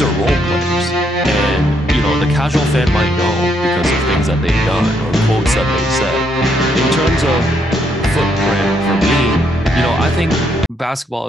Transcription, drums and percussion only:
0.29 kick
0.61 open hi-hat
1.25 snare, open hi-hat
1.90 kick, open hi-hat
2.54 snare, open hi-hat
2.87 kick
3.19 open hi-hat
3.84 snare, open hi-hat
4.49 kick, open hi-hat
4.82 snare
5.14 snare, open hi-hat
5.46 kick
5.78 open hi-hat
6.44 snare
6.60 snare
6.75 snare
6.91 snare
7.07 kick, open hi-hat, crash
7.40 snare
7.72 snare, open hi-hat
8.04 kick
8.36 open hi-hat
9.01 snare, open hi-hat
9.66 kick, open hi-hat
10.00 snare
10.31 snare, open hi-hat

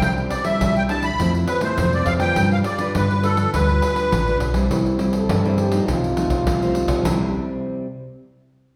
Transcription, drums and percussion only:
0.02 pandeiro
0.18 pandeiro
0.30 pandeiro
0.44 pandeiro
0.61 pandeiro
0.76 pandeiro
0.89 pandeiro
1.03 pandeiro
1.19 pandeiro
1.35 pandeiro
1.48 pandeiro
1.61 pandeiro
1.78 pandeiro
1.93 pandeiro
2.06 pandeiro
2.20 pandeiro
2.36 pandeiro
2.52 pandeiro
2.64 pandeiro
2.78 pandeiro
2.95 pandeiro
3.11 pandeiro
3.23 pandeiro
3.37 pandeiro
3.54 pandeiro
3.69 pandeiro
3.82 pandeiro
3.96 pandeiro
4.12 pandeiro
4.28 pandeiro
4.40 pandeiro
4.54 pandeiro
4.71 pandeiro
4.86 pandeiro
4.99 pandeiro
5.13 pandeiro
5.29 pandeiro
5.45 pandeiro
5.58 pandeiro
5.72 pandeiro
5.88 pandeiro
6.04 pandeiro
6.17 pandeiro
6.30 pandeiro
6.47 pandeiro
6.62 pandeiro
6.75 pandeiro
6.88 pandeiro
7.05 pandeiro

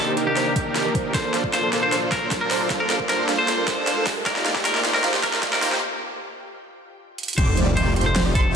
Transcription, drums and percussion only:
0.17 closed hi-hat
0.37 snare, closed hi-hat
0.56 kick, closed hi-hat
0.75 snare, closed hi-hat
0.95 kick, closed hi-hat
1.14 kick, snare, closed hi-hat
1.34 snare, closed hi-hat
1.44 kick
1.53 snare, closed hi-hat
1.73 snare, closed hi-hat
1.92 snare, closed hi-hat
2.12 kick, snare, closed hi-hat
2.31 kick, snare, closed hi-hat
2.51 snare, open hi-hat
2.70 kick, snare, closed hi-hat
2.90 snare, closed hi-hat
3.00 kick
3.09 snare, closed hi-hat
3.29 snare, closed hi-hat
3.48 snare, closed hi-hat
3.68 kick, snare, closed hi-hat
3.87 snare, closed hi-hat
4.07 kick, snare, open hi-hat
4.26 kick, snare, closed hi-hat
4.36 snare
4.46 snare, closed hi-hat
4.56 kick, snare
4.65 snare, closed hi-hat
4.75 snare
4.85 snare, closed hi-hat
4.94 snare
5.04 snare, closed hi-hat
5.14 snare
5.23 kick, snare, closed hi-hat
5.33 snare
5.43 kick, snare, closed hi-hat
5.53 snare
5.62 snare, open hi-hat
5.72 snare
7.18 closed hi-hat
7.23 closed hi-hat
7.28 closed hi-hat
7.33 closed hi-hat
7.38 kick, closed hi-hat, crash
7.57 closed hi-hat
7.77 closed hi-hat
7.96 closed hi-hat
8.01 closed hi-hat
8.16 snare, closed hi-hat
8.35 kick, closed hi-hat

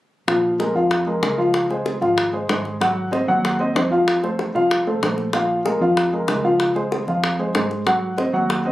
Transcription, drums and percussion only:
0.28 high bongo
0.60 high bongo
0.91 high bongo
1.23 high bongo, low bongo
1.54 high bongo
1.70 high bongo
1.86 high bongo
2.02 high bongo
2.18 high bongo
2.49 high bongo, low bongo
2.65 high bongo
2.81 high bongo
3.13 high bongo
3.45 high bongo
3.76 high bongo, low bongo
4.08 high bongo
4.24 high bongo
4.39 high bongo
4.56 high bongo
4.71 high bongo
5.03 high bongo, low bongo
5.18 high bongo
5.33 high bongo
5.66 high bongo
5.97 high bongo
6.28 high bongo, low bongo
6.60 high bongo
6.76 high bongo
6.92 high bongo
7.08 high bongo
7.24 high bongo
7.55 high bongo, low bongo
7.71 high bongo
7.87 high bongo
8.18 high bongo
8.50 high bongo

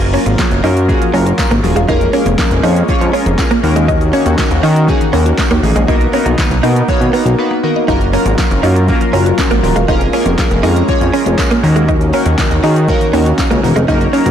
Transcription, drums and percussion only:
0.01 closed hi-hat, shaker
0.14 open hi-hat, shaker
0.26 closed hi-hat, shaker
0.39 kick, snare, clap, tambourine, shaker
0.51 closed hi-hat, shaker
0.64 open hi-hat, shaker
0.77 closed hi-hat, shaker
0.89 kick, shaker
1.02 closed hi-hat, shaker
1.14 open hi-hat, shaker
1.27 closed hi-hat, shaker
1.38 kick, snare, clap, tambourine, shaker
1.51 closed hi-hat, shaker
1.64 open hi-hat, shaker
1.76 closed hi-hat, shaker
1.89 kick, shaker
2.01 closed hi-hat, shaker
2.13 open hi-hat, shaker
2.26 closed hi-hat, shaker
2.38 kick, snare, clap, tambourine, shaker
2.51 closed hi-hat, shaker
2.64 open hi-hat, shaker
2.76 closed hi-hat, shaker
2.88 kick, shaker
3.01 closed hi-hat, shaker
3.14 open hi-hat, shaker
3.26 closed hi-hat, shaker
3.38 kick, snare, clap, tambourine, shaker
3.51 closed hi-hat, shaker
3.64 open hi-hat, shaker
3.76 closed hi-hat, shaker
3.89 kick, shaker
4.01 closed hi-hat, shaker
4.13 open hi-hat, shaker
4.26 closed hi-hat, shaker
4.38 kick, snare, clap, tambourine, shaker
4.51 closed hi-hat, shaker
4.63 open hi-hat, shaker
4.76 closed hi-hat, shaker
4.88 kick, shaker
5.01 closed hi-hat, shaker
5.13 open hi-hat, shaker
5.26 closed hi-hat, shaker
5.38 kick, snare, clap, tambourine, shaker
5.51 closed hi-hat, shaker
5.64 open hi-hat, shaker
5.76 closed hi-hat, shaker
5.88 kick, shaker
6.01 closed hi-hat, shaker
6.13 open hi-hat, shaker
6.26 closed hi-hat, shaker
6.38 kick, snare, clap, tambourine, shaker
6.51 closed hi-hat, shaker
6.63 open hi-hat, shaker
6.76 closed hi-hat, shaker
6.88 kick, shaker
7.01 closed hi-hat, shaker
7.14 open hi-hat, shaker
7.26 closed hi-hat, shaker
7.88 kick, shaker
8.01 closed hi-hat, shaker
8.13 open hi-hat, shaker
8.26 closed hi-hat, shaker
8.38 kick, snare, clap, tambourine, shaker
8.51 closed hi-hat, shaker
8.63 open hi-hat, shaker
8.76 closed hi-hat, shaker
8.88 kick, shaker
9.01 closed hi-hat, shaker
9.14 open hi-hat, shaker
9.26 closed hi-hat, shaker
9.38 kick, snare, clap, tambourine, shaker
9.51 closed hi-hat, shaker
9.64 open hi-hat, shaker
9.76 closed hi-hat, shaker
9.89 kick, shaker
10.01 closed hi-hat, shaker
10.13 open hi-hat, shaker
10.26 closed hi-hat, shaker
10.38 kick, snare, clap, tambourine, shaker
10.51 closed hi-hat, shaker
10.64 open hi-hat, shaker
10.76 closed hi-hat, shaker
10.88 kick, shaker
11.01 closed hi-hat, shaker
11.14 open hi-hat, shaker
11.26 closed hi-hat, shaker
11.38 kick, snare, clap, tambourine, shaker
11.51 closed hi-hat, shaker
11.64 open hi-hat, shaker
11.76 closed hi-hat, shaker
11.89 kick, shaker
12.01 closed hi-hat, shaker
12.13 open hi-hat, shaker
12.26 closed hi-hat, shaker
12.38 kick, snare, clap, tambourine, shaker
12.51 closed hi-hat, shaker
12.63 open hi-hat, shaker
12.76 closed hi-hat, shaker
12.88 kick, shaker
13.01 closed hi-hat, shaker
13.13 open hi-hat, shaker
13.26 closed hi-hat, shaker
13.38 kick, snare, clap, tambourine, shaker
13.51 closed hi-hat, shaker
13.64 open hi-hat, shaker
13.76 closed hi-hat, shaker
13.89 kick, shaker
14.01 closed hi-hat, shaker
14.13 open hi-hat, shaker
14.26 closed hi-hat, shaker

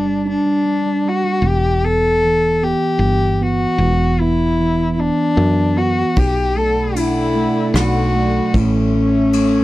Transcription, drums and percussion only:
6.16 kick, ride
6.96 ride
7.75 cross-stick, ride
8.54 kick, ride
9.33 ride

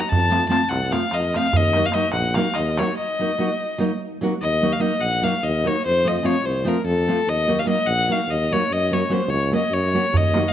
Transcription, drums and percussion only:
0.02 darbuka tek
0.12 darbuka dum
0.21 darbuka tek
0.32 darbuka tek
0.43 darbuka tek
0.52 darbuka tek
0.71 darbuka tek
0.81 darbuka tek
0.92 darbuka tek
1.03 darbuka tek
1.11 darbuka tek
1.34 darbuka tek
1.45 darbuka tek
1.53 darbuka dum
1.63 darbuka tek
1.73 darbuka tek
1.83 darbuka tek
1.92 darbuka tek
2.12 darbuka tek
2.24 darbuka tek
2.34 darbuka tek
2.44 darbuka tek
2.54 darbuka tek
2.77 darbuka tek
2.88 darbuka tek
10.14 darbuka dum
10.24 darbuka tek
10.34 darbuka tek
10.43 darbuka tek

